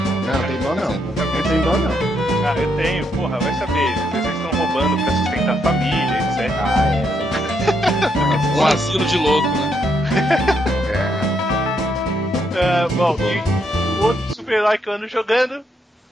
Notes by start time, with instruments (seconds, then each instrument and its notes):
Already playing: upright bass G2, hollow-body jazz guitar G3, fiddle D5
0.05 steel-string acoustic guitar C3 E3 G3 C4 E4 A4, kick, snare, hi-hat pedal
0.22 snare
0.27 hollow-body jazz guitar D3, fiddle B4
0.33 upright bass F2, steel-string acoustic guitar F3 C4 D4 A4, hollow-body jazz guitar F3, fiddle C5, brush sweep, kick, snare
0.60 steel-string acoustic guitar F3 C4 D4 A4, kick, snare, hi-hat pedal
0.78 snare
0.88 upright bass C2, steel-string acoustic guitar F3 C4 D4 A4, brush sweep, kick, snare
1.16 steel-string acoustic guitar F3 C4 D4 A4, hollow-body jazz guitar F3, fiddle D5, kick, snare, hi-hat pedal
1.34 snare
1.44 upright bass C2, steel-string acoustic guitar C3 E3 G3 C4 E4 A4, hollow-body jazz guitar G3, fiddle E5, brush sweep, kick, snare
1.62 hollow-body jazz guitar G3, fiddle D5
1.72 steel-string acoustic guitar C3 E3 G3 C4 E4 A4, kick, snare, hi-hat pedal
1.89 hollow-body jazz guitar E3, fiddle C5, snare
2.00 upright bass B1, steel-string acoustic guitar C3 E3 G3 C4 E4 A4, hollow-body jazz guitar C3, fiddle A4, brush sweep, kick, snare
2.17 hollow-body jazz guitar E3, fiddle B4
2.28 upright bass A1, steel-string acoustic guitar C3 E3 G3 C4 E4 A4, kick, snare, hi-hat pedal
2.45 snare
2.56 upright bass G1, hollow-body jazz guitar D3, steel-string acoustic guitar D3 F3 A#3 D4 G4, fiddle A#4, brush sweep, kick, snare
2.84 steel-string acoustic guitar D3 F3 A#3 D4 G4, kick, snare, hi-hat pedal
3.01 snare
3.12 upright bass C2, steel-string acoustic guitar C3 E3 G3 C4 E4 A4, brush sweep, kick, snare
3.40 steel-string acoustic guitar C3 E3 G3 C4 E4 A4, hollow-body jazz guitar C4, fiddle A5, kick, snare, hi-hat pedal
3.57 snare
3.68 upright bass F2, steel-string acoustic guitar F3 C4 D4 A4, hollow-body jazz guitar D4, fiddle B5, brush sweep, kick, snare
3.85 hollow-body jazz guitar C4, fiddle A5
3.96 steel-string acoustic guitar F3 C4 D4 A4, kick, snare, hi-hat pedal
4.13 hollow-body jazz guitar A3, fiddle F5, snare
4.24 upright bass E2, steel-string acoustic guitar F3 C4 D4 A4, hollow-body jazz guitar F3, fiddle D5, brush sweep, kick, snare
4.52 upright bass F2, steel-string acoustic guitar F3 C4 D4 A4, hollow-body jazz guitar C4, fiddle A5, kick, snare, hi-hat pedal
4.69 snare
4.80 upright bass F#2, steel-string acoustic guitar C3 F#3 A3 D#4 F#4, hollow-body jazz guitar D#4, fiddle B5, brush sweep, kick, snare
4.98 hollow-body jazz guitar D#4, fiddle A5
5.08 upright bass F2, steel-string acoustic guitar C3 F#3 A3 D#4 F#4, kick, snare, hi-hat pedal
5.25 hollow-body jazz guitar B3, fiddle F#5, snare
5.36 upright bass D#2, steel-string acoustic guitar C3 F#3 A3 D#4 F#4, hollow-body jazz guitar A3, fiddle D#5, brush sweep, kick, snare
5.63 upright bass D2, steel-string acoustic guitar C3 F#3 A3 D#4 F#4, hollow-body jazz guitar C4, fiddle F#5, kick, snare, hi-hat pedal
5.81 snare
5.92 upright bass C2, steel-string acoustic guitar C3 E3 G3 C4 E4 A4, hollow-body jazz guitar C4, fiddle A5, brush sweep, kick, snare
6.08 hollow-body jazz guitar C4, fiddle G5
6.20 upright bass B1, steel-string acoustic guitar C3 E3 G3 C4 E4 A4, kick, snare, hi-hat pedal
6.37 hollow-body jazz guitar A3, fiddle F5, snare
6.48 upright bass C2, steel-string acoustic guitar C3 E3 G3 C4 E4 A4, hollow-body jazz guitar G3, fiddle E5, brush sweep, kick, snare
6.65 hollow-body jazz guitar C4, fiddle G5
6.76 upright bass D2, steel-string acoustic guitar C3 E3 G3 C4 E4 A4, kick, snare, hi-hat pedal
6.92 hollow-body jazz guitar A3, fiddle F5
7.03 upright bass E2, steel-string acoustic guitar E3 A#3 D4 G4, hollow-body jazz guitar G3, fiddle E5, brush sweep, kick, snare
7.21 hollow-body jazz guitar G3, fiddle D5
7.31 steel-string acoustic guitar E3 A#3 D4 G4, kick, snare, hi-hat pedal
7.49 hollow-body jazz guitar A3, fiddle F5
7.59 upright bass A1, steel-string acoustic guitar F3 G3 C#4 G4 A4, brush sweep, kick, snare
7.87 steel-string acoustic guitar F3 G3 C#4 G4 A4, hollow-body jazz guitar C4, fiddle A5, kick, snare, hi-hat pedal
8.04 snare
8.14 upright bass D2, steel-string acoustic guitar D3 F3 C4 D4 A4, hollow-body jazz guitar D4, fiddle B5, brush sweep, kick, snare
8.32 hollow-body jazz guitar C4, fiddle A5
8.42 steel-string acoustic guitar D3 F3 C4 D4 A4, kick, snare, hi-hat pedal
8.60 hollow-body jazz guitar A3, fiddle F5, snare
8.70 upright bass A1, steel-string acoustic guitar D3 F3 C4 D4 A4, hollow-body jazz guitar F3, fiddle D5, brush sweep, kick, snare
8.98 steel-string acoustic guitar D3 F3 C4 D4 A4, hollow-body jazz guitar C4, fiddle A5, kick, snare, hi-hat pedal
9.15 snare
9.26 upright bass G1, steel-string acoustic guitar G3 B3 E4 G4, hollow-body jazz guitar D4, fiddle B5, brush sweep, kick, snare
9.44 hollow-body jazz guitar D4, fiddle A5
9.54 steel-string acoustic guitar G3 B3 E4 G4, kick, snare, hi-hat pedal
9.71 hollow-body jazz guitar B3, fiddle G5, snare
9.82 upright bass D2, steel-string acoustic guitar G3 B3 E4 G4, hollow-body jazz guitar G3, fiddle E5, brush sweep, kick, snare
10.10 steel-string acoustic guitar G3 B3 E4 G4, hollow-body jazz guitar B3, fiddle G5, kick, snare, hi-hat pedal
10.27 snare
10.38 upright bass C2, steel-string acoustic guitar C3 E3 G3 C4 E4 A4, hollow-body jazz guitar C4, fiddle A5, brush sweep, kick, snare
10.56 hollow-body jazz guitar B3, fiddle G5
10.66 steel-string acoustic guitar C3 E3 G3 C4 E4 A4, hollow-body jazz guitar E3, fiddle C5, kick, snare, hi-hat pedal
10.83 snare
10.94 upright bass G2, steel-string acoustic guitar C3 E3 G3 C4 E4 A4, hollow-body jazz guitar G3, fiddle E5, brush sweep, kick, snare
11.22 steel-string acoustic guitar C3 E3 G3 C4 E4 A4, kick, snare, hi-hat pedal
11.39 pedal steel guitar E4, snare
11.49 upright bass C2, steel-string acoustic guitar C3 E3 G3 C4 E4 A4, pedal steel guitar G4, brush sweep, kick, snare
11.66 pedal steel guitar A4
11.77 steel-string acoustic guitar C3 E3 G3 C4 E4 A4, pedal steel guitar E4, kick, snare, hi-hat pedal
11.95 snare
12.06 upright bass G2, steel-string acoustic guitar C3 E3 G3 C4 E4 A4, brush sweep, kick, snare
12.33 steel-string acoustic guitar C3 E3 G3 C4 E4 A4, kick, snare, hi-hat pedal
12.51 snare
12.61 upright bass C3, steel-string acoustic guitar C3 E3 G3 C4 E4 A4, kick, ride
12.89 upright bass B2, steel-string acoustic guitar C3 E3 G3 C4 E4 A4, kick, hi-hat pedal, ride
13.06 ride
13.17 upright bass A2, steel-string acoustic guitar C3 E3 G3 C4 E4 A4, fiddle C5, kick, ride
13.36 fiddle E4
13.45 upright bass G2, steel-string acoustic guitar C3 E3 G3 C4 E4 A4, fiddle G4, kick, hi-hat pedal, ride
13.62 fiddle D5, muted upright bass stroke, ride
13.73 upright bass F2, steel-string acoustic guitar F3 C4 D4 A4, kick, ride
14.01 upright bass C2, steel-string acoustic guitar F3 C4 D4 A4, kick, hi-hat pedal, ride
14.18 ride
14.29 upright bass D2, steel-string acoustic guitar F3 C4, kick, ride